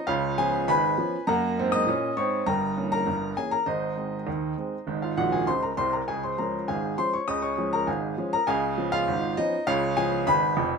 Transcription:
0.07 C#2 C#3 F4 C#5 F5
0.38 F3 B3 C#4 G#4 G#5
0.68 G#1 G#2 B4 G#5 B5
0.98 F3 B3 C#4
1.27 F#2 A#3 A#4 F#5 A#5
1.58 G#2 C4
1.72 D#5 D#6
1.87 A#2 C#4
2.17 G#2 C4 C#5 C#6
2.46 G1 G2 A#4 G5 A#5
2.76 E3 A#3 C#4
2.92 A#4 A#5
3.07 G1 G2
3.37 E3 A#3 C#4 G#4 G#5
3.51 A#4 A#5
3.66 G#1 G#2 D#4 C5 D#5
3.96 D#3 G#3 C4
4.27 D#2 D#3
4.57 D#3 G#3 C4
4.87 G#1 G#2
5.02 F4 F5
5.17 A#1 A#2 F#4 F#5
5.32 G#4 G#5
5.47 C#2 C#3 C5 C6
5.63 A#4 A#5
5.77 C2 C3 C5 C6
5.93 A#4 A#5
6.08 C#2 C#3 G#4 G#5
6.23 C5 C6
6.38 F3 G#3 C#4 A#4 A#5
6.68 G#1 G#2 G#4 F5 G#5
6.98 F3 G#3 C#4 C5 C6
7.13 C#5 C#6
7.28 C#2 C#3 D#5 D#6
7.42 C#5 C#6
7.58 F3 G#3 C#4
7.73 A#4 A#5
7.87 G#1 G#2 G#4 F5 G#5
8.18 F3 G#3 C#4
8.33 A#4 A#5
8.47 C#2 C#3 G#4 F5 G#5
8.78 F3 B3 C#4
8.92 F4 F5
9.08 G#1 G#2
9.37 F3 B3 C#4 D#4 D#5
9.67 C#2 C#3 F4 C#5 F5
9.97 F3 B3 C#4 G#4 G#5
10.27 G#1 G#2 B4 G#5 B5
10.57 F1 F2

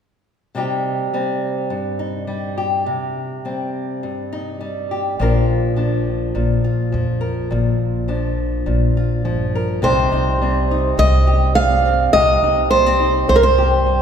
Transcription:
0.55 C3 G3 C4 D#4 G4
1.14 G3 C4
1.70 G2
1.99 D#4
2.27 G3
2.58 G4
2.86 C3
3.45 G3 C4
4.03 G2
4.33 D#4
4.61 G3
4.91 G4
5.19 A#1 A#2 F3 D4 F4 A#4
5.76 F3 D4
6.35 A#1 A#2
6.64 F4
6.92 F2 F3
7.21 A#4
7.51 A#1 A#2
8.08 F3 D4
8.66 A#1 A#2
8.97 F4
9.25 G2 F3
9.55 A#4
9.82 C2 C3 G3 C4 D#4 G4 C5
10.12 C2 D#4
10.42 G3 C4
10.71 D#4
10.97 C2 G2 D#5
11.27 G4
11.55 G3 F5
11.85 C4
12.13 C2 C3 G4 D#5
12.42 C2 D#4
12.71 G3 A#3 C5
12.86 C4
13.00 D#4
13.28 C2 G2 C5
13.36 A#4
13.43 C5
13.58 G4
13.86 G3

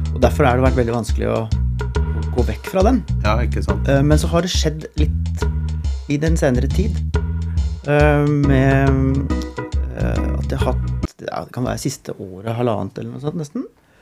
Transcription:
Already playing: D#2
0.05 closed hi-hat
0.22 E2, kick, cross-stick, closed hi-hat
0.50 E2 B2, closed hi-hat
0.65 G#3 B3 E4, kick, open hi-hat
0.92 E2 B2, closed hi-hat
1.09 kick, closed hi-hat
1.36 closed hi-hat
1.52 B1, kick, closed hi-hat
1.79 cross-stick, closed hi-hat
1.95 D#2, kick, cross-stick, closed hi-hat
2.23 closed hi-hat
2.38 kick, open hi-hat
2.65 cross-stick, closed hi-hat
2.80 kick, closed hi-hat
3.08 B1, closed hi-hat
3.25 C#2, kick, closed hi-hat
3.52 closed hi-hat
3.68 B1, kick, cross-stick, closed hi-hat
3.96 closed hi-hat
4.11 D#2, kick, open hi-hat
4.39 closed hi-hat
4.54 kick, closed hi-hat
4.81 closed hi-hat
4.98 E2, kick, closed hi-hat
5.26 closed hi-hat
5.41 D#2, kick, cross-stick, closed hi-hat
5.69 closed hi-hat
5.84 kick, open hi-hat
6.10 closed hi-hat
6.26 kick, closed hi-hat
6.55 C#2, closed hi-hat
6.70 D#2, kick, open hi-hat
6.97 closed hi-hat
7.14 E2, kick, cross-stick, closed hi-hat
7.42 closed hi-hat
7.57 kick, open hi-hat
7.84 closed hi-hat
8.00 kick, closed hi-hat
8.27 B2, closed hi-hat
8.44 B1 F#3 B3 D#4 F#4 B4, kick, closed hi-hat
8.71 B2, cross-stick, closed hi-hat
8.87 D#2, kick, cross-stick, closed hi-hat
9.15 B2, closed hi-hat
9.30 F#3 B3 D#4 F#4 B4, kick, open hi-hat
9.57 B2 D#4 F#4 B4, cross-stick, closed hi-hat
9.72 kick, closed hi-hat
10.00 B1 B2, closed hi-hat
10.16 C#2 F#3 B3 D#4 F#4 B4, kick, closed hi-hat
10.43 B2, closed hi-hat
10.60 B1, kick, cross-stick, closed hi-hat
10.87 B2, closed hi-hat
11.02 F#3

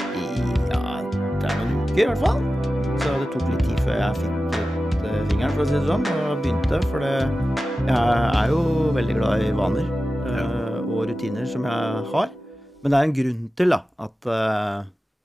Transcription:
Already playing: G3 B3 D4 F4 G4 B4 F5 B5
0.35 B1 G3 B3 D4 F4 B4, closed hi-hat
0.56 F1, kick
0.74 kick, closed hi-hat
1.11 G2 G3 B3 D4 F4 B4, closed hi-hat
1.32 G1
1.50 clap, closed hi-hat
1.70 D2 G3 B3 D4 F4 B4
1.88 G3 B3 D4 F4 B4, closed hi-hat
2.08 G1
2.26 C2 G3 C4 D4 E4 B4 E5 D6, kick, closed hi-hat
2.64 closed hi-hat
2.84 G3 C4 D4 E4 B4, closed hi-hat
3.02 clap, closed hi-hat
3.40 E2 G3 C4 D4 E4 B4, closed hi-hat
3.60 G1, kick
3.78 C2, kick, closed hi-hat
3.98 C2
4.16 E2 G3 C4 D4 E4 B4, closed hi-hat
4.53 clap, closed hi-hat
4.73 G3 C4 D4 E4 B4
4.91 G3 C4 D4 E4 B4, kick, closed hi-hat
5.12 G1
5.29 G3 C4 D4 E4 B4, kick, closed hi-hat
5.50 clap
5.68 closed hi-hat
5.87 G3 C4 D4 E4 B4, closed hi-hat
6.06 clap, closed hi-hat
6.43 E2 G3 C4 D4 E4 B4, closed hi-hat
6.64 G1, kick
6.82 kick, closed hi-hat
7.20 G1 G3 C4 D4 E4 B4, closed hi-hat
7.40 C2
7.58 clap, closed hi-hat
7.78 C2 G3 C4 D4 E4 B4
7.95 G1 G3 C4 D4 E4 B4, closed hi-hat
8.16 C2
8.31 C2 G3 C4 D4 E4 B4 E5, kick, snare, open hi-hat
8.36 B4

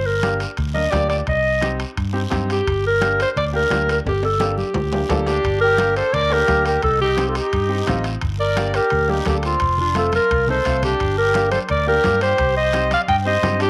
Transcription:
Already playing: G1
0.06 A#4
0.23 A#3 D4 G4, bombo rim, high conga, high timbale, short guiro
0.40 high timbale, short guiro
0.57 D2, bombo low, high conga, high timbale, long guiro
0.74 A#3 D4 A#4 D#5, high conga
0.90 D2 A#3 D4 G4 D5, bombo low, bombo rim, high conga, high timbale, low timbale, short guiro
1.09 D5, bombo rim, high timbale, short guiro
1.27 C2 D#5, bombo low, high conga, high timbale, long guiro
1.61 C4 D#4 G4, bombo rim, high conga, high timbale, short guiro
1.80 high timbale, short guiro
1.97 G2, bombo low, high conga, high timbale, long guiro
2.13 C4 D#4 G4
2.30 G2 C4 D#4 G4, bombo low, bombo rim, high conga, high timbale, short guiro
2.50 G4, bombo rim, high timbale, short guiro
2.67 G1, bombo low, high conga, high timbale, long guiro
2.87 A#4
3.00 A#3 D4 G4, bombo rim, high conga, high timbale, short guiro
3.20 C5, high timbale, short guiro
3.36 D2 D5, bombo low, high conga, high timbale, long guiro
3.52 A#3 D4 G4 A#4
3.70 D2 A#3 D4 G4, bombo rim, high conga, high timbale, low timbale, short guiro
3.89 A#4, high timbale, short guiro
4.05 G1 G4, bombo low, high conga, high timbale, long guiro
4.23 A4, high timbale
4.40 A#3 D4 G4, bombo rim, high conga, high timbale, short guiro
4.58 G4, high conga, short guiro
4.74 D2, bombo low, high conga, low timbale, long guiro
4.91 A#3 D4 G4, high conga, low timbale
5.09 D2 A#3 D4 A4, bombo low, bombo rim, high conga, low timbale, short guiro
5.26 D4 G4, bombo rim, low timbale, short guiro
5.44 G1, bombo low, high conga, high timbale, long guiro
5.61 G4 A#4
5.78 A#3 D4 G4, bombo rim, high conga, high timbale, short guiro
5.96 A4 C5, high timbale, short guiro
6.13 D2 A#4 D5, bombo low, high conga, high timbale, long guiro
6.30 A#3 D4 G4 A4 A#4
6.47 D2 A#3 D4 G4, bombo low, bombo rim, high conga, high timbale, short guiro
6.65 G4 A#4, bombo rim, high timbale, short guiro
6.82 C2 D#4 A4, bombo low, high conga, high timbale, long guiro
7.00 D#4 G4, low conga
7.16 C4 D#4 G4, bombo rim, high conga, high timbale, short guiro
7.28 F4 A4
7.35 D#4 G4, high timbale, short guiro
7.53 G2, bombo low, high conga, high timbale, long guiro
7.69 C4 D#4 G4
7.87 A1 C4 D#4 F4, bombo low, bombo rim, high conga, low conga, high timbale, low timbale, short guiro
8.04 bombo rim, high timbale, short guiro
8.21 G1, bombo low, high conga, high timbale, long guiro
8.39 A#4 D5
8.56 A#3 D4 G4, bombo rim, high conga, high timbale, short guiro
8.74 G4 A#4, high timbale, short guiro
8.90 D2, bombo low, high conga, high timbale, long guiro
9.08 A#3 D4 D#4 G4, high conga
9.26 D2 A#3 D4 G4 A4, bombo low, bombo rim, high conga, high timbale, short guiro
9.42 C4 F4, high timbale, short guiro
9.60 F1, bombo low, high conga, high timbale, long guiro
9.77 D4 F4, low conga
9.94 A3 C4 F4, bombo rim, high conga, high timbale, short guiro
9.98 A4
10.12 F4 A#4, high conga, high timbale, short guiro
10.31 C2, bombo low, high timbale, long guiro
10.47 A3 C4 D#4 A4 C5, low conga
10.65 C2 A3 C4 F4, bombo low, bombo rim, high timbale, short guiro
10.83 D4 G4, low conga, high timbale, short guiro
11.00 G1, bombo low, high conga, high timbale, long guiro
11.17 G4 A#4
11.34 A#3 D4 G4, bombo rim, high conga, high timbale, short guiro
11.51 A4 C5, high conga, high timbale, short guiro
11.69 D2 A#4 D5, bombo low, high conga, high timbale, long guiro
11.86 A#3 D4 G4 A#4
12.04 G2 A#3 D4 G4, bombo low, bombo rim, high conga, high timbale, low timbale, short guiro
12.21 G4 C5, bombo rim, high timbale, short guiro
12.38 C2, bombo low, high conga, high timbale, long guiro
12.55 C5 D#5
12.73 C4 D#4 G4, bombo rim, high conga, high timbale, short guiro
12.91 D5 F5, high conga, high timbale, short guiro
13.07 G2 D#5 G5, bombo low, high conga, high timbale, long guiro
13.24 C4 D#4 G4 C5 D#5
13.43 G2 C4 D#4 G4, bombo rim, high conga, low conga, high timbale, low timbale, short guiro
13.58 D4 G4, bombo rim, high timbale, short guiro

